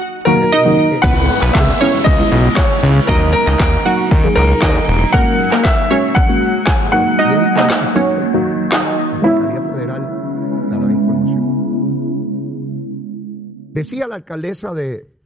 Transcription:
0.25 D#3 F#3 A#3 D#4 F#4 A#4
0.52 D#4 D#5
0.65 D#3 F#3 A#3 D#4 F#4
1.02 C#2 C#3 G#3 B3 C#4 E4 B4 F#5, kick, downlifter
1.42 B1 B3 B4, clap
1.53 C#2 E5, kick, snare, clap
1.80 G#3 B3 C#4 E4 C#5
2.04 C#2 D#5, kick
2.19 G#3 B3 C#4 E4
2.32 B1
2.56 C#5, kick, snare, clap
2.83 C#2
3.07 D#2 F#3 A#3 D#4 F#4 A#4 D#5, kick
3.33 A#4
3.47 C#2 D#4 D#5, clap
3.60 D#2, kick, snare, clap
3.85 F#3 A#3 D#4 F#4 F#5
4.11 D#2, kick
4.24 F#3 A#3 D#4 G#4
4.35 C#2 A#4
4.62 D#2 D#4 D#5, kick, snare, clap
4.88 E1
5.12 G#3 A#3 C#4 F#4 A#4 F#5, kick
5.52 A#3 A#4, clap
5.63 E5, kick, snare, clap
5.90 G#3 A#3 C#4 F#4 C#5
6.15 F#5, kick
6.28 G#3 A#3 C#4 F#4
6.66 G#5, kick, snare, clap
6.92 D#3 F#3 A#3 D#4 F#4 F#5
7.19 D#4 D#5
7.57 D#4 D#5, clap
7.70 snare, clap
7.95 F#3 A#3 C#4 D#4 F#4 C#5
8.34 F#3 A#3 D#4 F#4
8.72 D#4 D#5, snare, clap
9.22 C#3 G#3 B3 C#4 E4 E5
9.26 E4

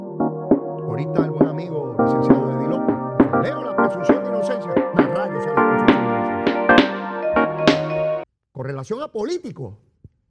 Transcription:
Already playing: A#4
0.06 D#3 F4 F#4 C#5
0.20 A#3 C#4 D#4 F#4 A#4
0.51 snare
1.18 snare
1.41 snare
1.63 C3 D#4 G4 D5
1.99 A#3 C4 D#4 G4 A#4
2.30 snare
2.88 snare
3.20 snare
3.33 A#3 C4 D#4 G4 A#4
3.64 G3 F4 A#4 D5 A5
3.78 A#3 D4 F4 G4 A#4
4.00 D5
4.09 snare
4.32 D5
4.68 C5
4.77 snare
4.99 C5, snare
5.35 A#4
5.57 A#3 D4 F4 G4 A4 A#4
5.88 snare
6.47 snare
6.55 D5
6.69 A#3 D4 F4 G4 C5
6.78 snare
7.23 D#3 F#4 C#5 D#5
7.36 A#3 C#4 D#4 F#4 A#4
7.59 D#5
7.67 snare
7.90 D#5

